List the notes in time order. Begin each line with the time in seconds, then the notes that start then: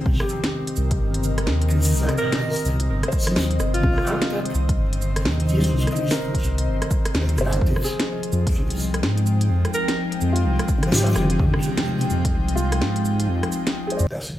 Already playing: D#3 C4 G5
0.06 C2 C3, kick
0.20 G4, cross-stick
0.26 D#5, cabasa
0.36 A#4
0.44 snare, closed hi-hat
0.67 closed hi-hat
0.76 C2, cabasa
0.91 kick, closed hi-hat
1.00 G1
1.14 closed hi-hat
1.24 cabasa
1.38 cross-stick, closed hi-hat
1.47 D#2, snare
1.62 closed hi-hat
1.71 cabasa
1.85 closed hi-hat
1.95 C2
2.09 cross-stick, closed hi-hat
2.18 A#4, cabasa
2.32 snare, closed hi-hat
2.51 A#4
2.56 closed hi-hat
2.65 C2, cabasa
2.80 closed hi-hat
2.89 G1
3.03 cross-stick, closed hi-hat
3.08 C5
3.12 kick, cabasa
3.27 cross-stick, closed hi-hat
3.36 D#2, snare, cabasa
3.51 closed hi-hat
3.59 G1 C5, cross-stick, cabasa
3.74 F4, closed hi-hat
3.83 C2, kick
3.98 cross-stick
4.07 cabasa
4.22 snare, closed hi-hat
4.45 closed hi-hat
4.55 C2, cabasa
4.69 kick, closed hi-hat
4.78 G1
4.93 closed hi-hat
5.02 cabasa
5.16 cross-stick, closed hi-hat
5.25 D#2, snare
5.40 closed hi-hat
5.49 cabasa
5.64 closed hi-hat
5.73 C2
5.87 cross-stick, closed hi-hat
5.92 D#5
5.96 cabasa
6.11 A#4, snare, closed hi-hat
6.34 kick, closed hi-hat
6.44 C2, cabasa
6.58 closed hi-hat
6.67 G1
6.82 cross-stick, closed hi-hat
6.91 kick, cabasa
7.05 cross-stick, closed hi-hat
7.14 D#2, snare, cabasa
7.29 closed hi-hat
7.38 G1 C5, cross-stick, cabasa
7.53 closed hi-hat
7.61 F2 F3, kick
7.76 cross-stick
7.84 C4 G#4, cabasa
8.00 snare, closed hi-hat
8.22 D#4, closed hi-hat
8.32 F2, cabasa
8.43 G#3, kick, closed hi-hat
8.53 C2 G5
8.70 closed hi-hat
8.80 cabasa
8.94 cross-stick, closed hi-hat
9.03 G#2, snare
9.18 closed hi-hat
9.27 cabasa
9.41 closed hi-hat
9.50 F2
9.65 cross-stick, closed hi-hat
9.74 A#4, cabasa
9.88 snare, closed hi-hat
10.12 closed hi-hat
10.21 F2, cabasa
10.32 F4, closed hi-hat
10.45 C2
10.59 cross-stick, closed hi-hat
10.69 kick, cabasa
10.83 cross-stick, closed hi-hat
10.92 G#2 G4, snare, cabasa
11.07 closed hi-hat
11.16 F1, cross-stick, cabasa
11.30 closed hi-hat
11.39 F2, kick
11.54 cross-stick
11.63 cabasa
11.77 snare, closed hi-hat
12.01 closed hi-hat
12.10 F2, cabasa
12.25 kick, closed hi-hat
12.34 C2
12.48 closed hi-hat
12.55 F4, cabasa
12.72 cross-stick, closed hi-hat
12.81 G#2, snare
12.96 closed hi-hat
13.05 cabasa
13.20 closed hi-hat
13.29 F2
13.43 cross-stick, closed hi-hat
13.52 cabasa
13.67 snare, closed hi-hat
13.87 G#4, closed hi-hat
13.92 C5
13.97 F2 D5, cabasa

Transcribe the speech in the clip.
mich will. Christsein heißt, sich im Alltag von Jesus Christus begleitet zu wissen. Um es auf den Punkt zu bringen, das